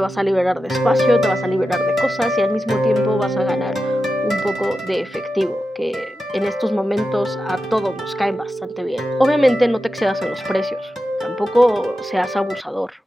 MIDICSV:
0, 0, Header, 1, 2, 480
1, 0, Start_track
1, 0, Tempo, 993377
1, 348, Time_signature, 2, 2, 24, 8
1, 1306, Tempo, 1071429
1, 3226, Tempo, 996678
1, 5146, Tempo, 1025641
1, 5908, End_track
2, 0, Start_track
2, 0, Title_t, "Guzheng"
2, 0, Program_c, 0, 107
2, 0, Note_on_c, 0, 48, 63
2, 0, Note_on_c, 0, 72, 89
2, 0, Note_on_c, 0, 74, 85
2, 0, Note_on_c, 0, 76, 97
2, 202, Note_off_c, 0, 76, 0
2, 331, Note_off_c, 0, 48, 0
2, 337, Note_on_c, 0, 48, 73
2, 359, Note_off_c, 0, 72, 0
2, 361, Note_on_c, 0, 72, 107
2, 390, Note_off_c, 0, 74, 0
2, 479, Note_on_c, 0, 74, 114
2, 593, Note_on_c, 0, 76, 123
2, 830, Note_off_c, 0, 74, 0
2, 832, Note_on_c, 0, 74, 114
2, 951, Note_off_c, 0, 76, 0
2, 953, Note_on_c, 0, 76, 116
2, 1069, Note_off_c, 0, 74, 0
2, 1071, Note_on_c, 0, 74, 113
2, 1292, Note_off_c, 0, 48, 0
2, 1297, Note_on_c, 0, 48, 77
2, 1305, Note_off_c, 0, 72, 0
2, 1306, Note_on_c, 0, 72, 98
2, 1421, Note_on_c, 0, 55, 60
2, 1537, Note_on_c, 0, 60, 61
2, 1659, Note_on_c, 0, 62, 52
2, 1749, Note_off_c, 0, 76, 0
2, 1775, Note_off_c, 0, 72, 0
2, 1777, Note_on_c, 0, 72, 99
2, 1782, Note_on_c, 0, 67, 58
2, 1903, Note_off_c, 0, 74, 0
2, 1905, Note_on_c, 0, 74, 97
2, 2023, Note_on_c, 0, 76, 114
2, 2057, Note_off_c, 0, 76, 0
2, 2058, Note_on_c, 0, 76, 73
2, 2096, Note_off_c, 0, 76, 0
2, 2098, Note_on_c, 0, 76, 77
2, 2133, Note_off_c, 0, 76, 0
2, 2134, Note_on_c, 0, 76, 65
2, 2169, Note_off_c, 0, 76, 0
2, 2171, Note_on_c, 0, 76, 65
2, 2203, Note_off_c, 0, 76, 0
2, 2205, Note_on_c, 0, 76, 57
2, 2239, Note_off_c, 0, 76, 0
2, 2240, Note_on_c, 0, 76, 66
2, 2273, Note_off_c, 0, 76, 0
2, 2275, Note_on_c, 0, 76, 51
2, 2306, Note_off_c, 0, 76, 0
2, 2307, Note_on_c, 0, 76, 50
2, 2395, Note_off_c, 0, 55, 0
2, 2395, Note_off_c, 0, 74, 0
2, 2397, Note_on_c, 0, 74, 59
2, 2516, Note_off_c, 0, 60, 0
2, 2516, Note_off_c, 0, 72, 0
2, 2517, Note_on_c, 0, 72, 63
2, 2637, Note_off_c, 0, 62, 0
2, 2751, Note_off_c, 0, 48, 0
2, 2752, Note_off_c, 0, 76, 0
2, 2753, Note_on_c, 0, 76, 68
2, 2756, Note_off_c, 0, 67, 0
2, 2870, Note_off_c, 0, 74, 0
2, 2872, Note_on_c, 0, 74, 64
2, 2916, Note_on_c, 0, 84, 30
2, 2935, Note_on_c, 0, 81, 32
2, 2951, Note_on_c, 0, 79, 37
2, 2967, Note_off_c, 0, 76, 0
2, 2968, Note_on_c, 0, 76, 42
2, 2978, Note_off_c, 0, 74, 0
2, 2980, Note_on_c, 0, 74, 47
2, 2988, Note_off_c, 0, 72, 0
2, 2990, Note_on_c, 0, 72, 62
2, 3217, Note_on_c, 0, 48, 49
2, 3219, Note_off_c, 0, 72, 0
2, 3221, Note_on_c, 0, 72, 70
2, 3351, Note_on_c, 0, 69, 59
2, 3468, Note_on_c, 0, 67, 64
2, 3505, Note_off_c, 0, 67, 0
2, 3507, Note_on_c, 0, 67, 49
2, 3521, Note_off_c, 0, 84, 0
2, 3535, Note_off_c, 0, 67, 0
2, 3537, Note_on_c, 0, 67, 52
2, 3574, Note_off_c, 0, 67, 0
2, 3576, Note_on_c, 0, 67, 48
2, 3603, Note_off_c, 0, 67, 0
2, 3605, Note_on_c, 0, 67, 50
2, 3609, Note_off_c, 0, 81, 0
2, 3640, Note_off_c, 0, 67, 0
2, 3642, Note_on_c, 0, 67, 47
2, 3678, Note_off_c, 0, 79, 0
2, 3705, Note_off_c, 0, 69, 0
2, 3707, Note_on_c, 0, 69, 69
2, 3777, Note_off_c, 0, 76, 0
2, 3850, Note_off_c, 0, 74, 0
2, 4174, Note_off_c, 0, 72, 0
2, 4181, Note_off_c, 0, 48, 0
2, 4184, Note_on_c, 0, 72, 78
2, 4187, Note_on_c, 0, 48, 54
2, 4312, Note_on_c, 0, 74, 77
2, 4427, Note_on_c, 0, 76, 76
2, 4567, Note_off_c, 0, 74, 0
2, 4567, Note_off_c, 0, 76, 0
2, 4567, Note_on_c, 0, 74, 76
2, 4664, Note_off_c, 0, 74, 0
2, 4664, Note_on_c, 0, 74, 74
2, 4763, Note_off_c, 0, 69, 0
2, 4774, Note_off_c, 0, 67, 0
2, 4779, Note_on_c, 0, 76, 66
2, 4841, Note_on_c, 0, 84, 32
2, 4859, Note_on_c, 0, 81, 37
2, 4871, Note_on_c, 0, 79, 42
2, 4886, Note_off_c, 0, 76, 0
2, 4888, Note_on_c, 0, 76, 41
2, 4892, Note_off_c, 0, 74, 0
2, 4894, Note_on_c, 0, 74, 71
2, 5135, Note_off_c, 0, 72, 0
2, 5137, Note_on_c, 0, 72, 68
2, 5253, Note_on_c, 0, 69, 61
2, 5374, Note_on_c, 0, 67, 60
2, 5413, Note_off_c, 0, 67, 0
2, 5414, Note_on_c, 0, 67, 45
2, 5445, Note_off_c, 0, 67, 0
2, 5447, Note_on_c, 0, 67, 49
2, 5460, Note_off_c, 0, 84, 0
2, 5476, Note_off_c, 0, 67, 0
2, 5478, Note_on_c, 0, 67, 44
2, 5510, Note_off_c, 0, 67, 0
2, 5512, Note_on_c, 0, 67, 50
2, 5544, Note_off_c, 0, 81, 0
2, 5547, Note_off_c, 0, 67, 0
2, 5549, Note_on_c, 0, 67, 47
2, 5605, Note_off_c, 0, 79, 0
2, 5614, Note_off_c, 0, 72, 0
2, 5616, Note_on_c, 0, 72, 57
2, 5621, Note_off_c, 0, 48, 0
2, 5699, Note_off_c, 0, 76, 0
2, 5734, Note_off_c, 0, 74, 0
2, 5735, Note_on_c, 0, 74, 60
2, 5860, Note_on_c, 0, 76, 60
2, 5888, Note_off_c, 0, 76, 0
2, 5890, Note_on_c, 0, 76, 43
2, 5908, Note_off_c, 0, 67, 0
2, 5908, Note_off_c, 0, 69, 0
2, 5908, Note_off_c, 0, 72, 0
2, 5908, Note_off_c, 0, 74, 0
2, 5908, Note_off_c, 0, 76, 0
2, 5908, End_track
0, 0, End_of_file